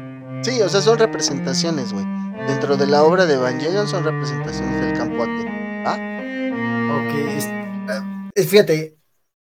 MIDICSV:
0, 0, Header, 1, 2, 480
1, 0, Start_track
1, 0, Tempo, 698487
1, 170, Time_signature, 6, 3, 24, 8
1, 4012, Tempo, 718563
1, 5660, End_track
2, 0, Start_track
2, 0, Title_t, "Cello"
2, 0, Program_c, 0, 42
2, 0, Note_on_c, 0, 48, 75
2, 160, Note_off_c, 0, 48, 0
2, 173, Note_on_c, 0, 48, 86
2, 405, Note_off_c, 0, 48, 0
2, 416, Note_on_c, 0, 50, 81
2, 649, Note_on_c, 0, 51, 83
2, 652, Note_off_c, 0, 50, 0
2, 890, Note_off_c, 0, 51, 0
2, 891, Note_on_c, 0, 53, 80
2, 1127, Note_off_c, 0, 53, 0
2, 1138, Note_on_c, 0, 55, 92
2, 1611, Note_off_c, 0, 55, 0
2, 1615, Note_on_c, 0, 57, 97
2, 1616, Note_on_c, 0, 48, 78
2, 1833, Note_off_c, 0, 48, 0
2, 1844, Note_off_c, 0, 57, 0
2, 1845, Note_on_c, 0, 55, 90
2, 2076, Note_off_c, 0, 55, 0
2, 2077, Note_on_c, 0, 53, 84
2, 2306, Note_on_c, 0, 51, 81
2, 2317, Note_off_c, 0, 53, 0
2, 2541, Note_on_c, 0, 50, 89
2, 2549, Note_off_c, 0, 51, 0
2, 3028, Note_off_c, 0, 50, 0
2, 3040, Note_on_c, 0, 51, 99
2, 3041, Note_on_c, 0, 36, 80
2, 3500, Note_off_c, 0, 36, 0
2, 3513, Note_on_c, 0, 58, 84
2, 3527, Note_off_c, 0, 51, 0
2, 3754, Note_on_c, 0, 56, 80
2, 3757, Note_off_c, 0, 58, 0
2, 4238, Note_off_c, 0, 56, 0
2, 4243, Note_on_c, 0, 60, 94
2, 4481, Note_on_c, 0, 58, 92
2, 4484, Note_off_c, 0, 60, 0
2, 4484, Note_on_c, 0, 46, 81
2, 4938, Note_off_c, 0, 46, 0
2, 4954, Note_off_c, 0, 58, 0
2, 4966, Note_on_c, 0, 56, 85
2, 5208, Note_off_c, 0, 56, 0
2, 5213, Note_on_c, 0, 55, 77
2, 5660, Note_off_c, 0, 55, 0
2, 5660, End_track
0, 0, End_of_file